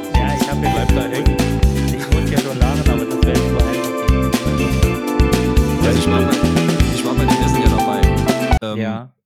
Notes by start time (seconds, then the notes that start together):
Already playing: D4 E4 G4 B4 G5
0.03 muted clean electric guitar stroke, shaker
0.14 C2 D4 E4 B4 A5, kick, closed hi-hat
0.27 muted clean electric guitar stroke, snare, shaker
0.39 muted clean electric guitar stroke, snare, closed hi-hat, shaker
0.51 D2, muted clean electric guitar stroke, shaker
0.64 B1 D4 E4 B4 G5, open hi-hat, shaker
0.76 A#1, muted clean electric guitar stroke, shaker
0.88 A1 C#4 E4 G4 A4 B4, kick, closed hi-hat, shaker
1.00 muted clean electric guitar stroke, shaker
1.13 C#4 E4 G4 B4, muted clean electric guitar stroke, closed hi-hat, shaker
1.26 B1 C#4 G4 A4, kick, shaker
1.38 A1 C#4 G4 A4, snare, closed hi-hat, shaker
1.50 muted clean electric guitar stroke, shaker
1.63 C#2, muted clean electric guitar stroke, kick, open hi-hat, shaker
1.75 C#4 G4 B4, snare, shaker
1.88 muted clean electric guitar stroke, closed hi-hat, shaker
2.00 muted clean electric guitar stroke, shaker
2.12 A1 C#4 G4 A4, kick, closed hi-hat
2.25 muted clean electric guitar stroke, snare, shaker
2.37 muted clean electric guitar stroke, snare, closed hi-hat, shaker
2.48 muted clean electric guitar stroke, snare, shaker
2.61 D#2 C#4 G4 A4, kick, open hi-hat, shaker
2.74 muted clean electric guitar stroke, snare, shaker
2.85 D2 C4 E4 F4 A4 C5 D5 D6, kick, closed hi-hat, shaker
2.98 muted clean electric guitar stroke, shaker
3.09 C4 E4 F4 A4, muted clean electric guitar stroke, closed hi-hat, shaker
3.22 E2 C4 F4 A4, kick, shaker
3.35 B1 C4 F4 A4, snare, closed hi-hat, shaker
3.48 muted clean electric guitar stroke, shaker
3.59 muted clean electric guitar stroke, kick, open hi-hat, shaker
3.72 C4 F4 B4, snare, shaker
3.84 muted clean electric guitar stroke, closed hi-hat, shaker
3.97 muted clean electric guitar stroke, shaker
4.08 C2 C4 F4 A4, kick, closed hi-hat
4.22 muted clean electric guitar stroke, shaker
4.33 muted clean electric guitar stroke, snare, closed hi-hat, shaker
4.46 D2, muted clean electric guitar stroke, snare, shaker
4.58 C#2 C4 F4 A4, open hi-hat, shaker
4.70 C2, muted clean electric guitar stroke, snare, shaker
4.82 B1 B3 D4 F4 A4 B4 A5, kick, closed hi-hat, shaker
4.94 muted clean electric guitar stroke, shaker
5.06 B3 D4 F4 A4, muted clean electric guitar stroke, closed hi-hat, shaker
5.20 C2 D4 F4 A4, kick, shaker
5.32 B1 D4 F4 A4, snare, closed hi-hat, shaker
5.44 muted clean electric guitar stroke, shaker
5.57 D2, muted clean electric guitar stroke, kick, open hi-hat, shaker
5.69 D4 F4 B4, shaker
5.81 E2 B3 D4 E4 F4 D5 G#5 E6, muted clean electric guitar stroke, snare, shaker
5.88 G#4
5.94 muted clean electric guitar stroke, snare, shaker
6.06 F2 B3 D4 G#4
6.19 muted clean electric guitar stroke, shaker
6.31 muted clean electric guitar stroke, snare, shaker
6.43 E2, muted clean electric guitar stroke, snare, shaker
6.55 E3 B3 D4 G#4, snare, shaker
6.67 muted clean electric guitar stroke, snare, shaker
6.79 A1 C3 A3 B3 C4 E4 G4 A4, kick, crash, shaker
6.92 muted clean electric guitar stroke, shaker
7.04 B3 C4 E4 G4, muted clean electric guitar stroke, closed hi-hat, shaker
7.17 C2 C4 G4 A4, shaker
7.28 A5, snare, closed hi-hat, shaker
7.41 B1 C4 G4 A4, shaker
7.53 B3 C4 E4 G4 A4, closed hi-hat, shaker
7.66 A1, muted clean electric guitar stroke, kick, snare, shaker
7.78 G5, closed hi-hat, shaker
7.91 muted clean electric guitar stroke, shaker
8.03 G1 C4 G4 A4, kick, closed hi-hat
8.16 muted clean electric guitar stroke, snare, shaker
8.26 E5, muted clean electric guitar stroke, snare, closed hi-hat, shaker
8.40 C4 G4 A4, snare, shaker
8.51 G1 F#5, muted clean electric guitar stroke, kick, open hi-hat, shaker